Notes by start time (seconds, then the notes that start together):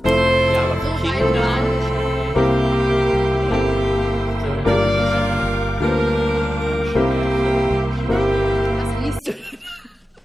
0.04 F1 F3 A3 C4 E4 A4 C5 E5 C6
0.82 F1
1.19 C2 F3 A3 C4 E4 A4 C5
1.98 A4
2.35 C2 C3 A#3 C4 E4 G4 A#4 G5 C6
3.13 C2
3.50 G1 A#3 C4 E4 G4 A4
4.64 G1 G2 A#3 D4 F4 G4 A#4 D5 F5 D6
4.68 A#4
5.43 G1
5.80 D2 A#3 D4 F4 G4 A#4 B4
5.88 C5
6.60 A#4
6.95 C2 C3 A#3 C4 E4 G4 A#4 E5 C6
7.71 C2
8.08 G1 A#3 C4 E4 G4 A#4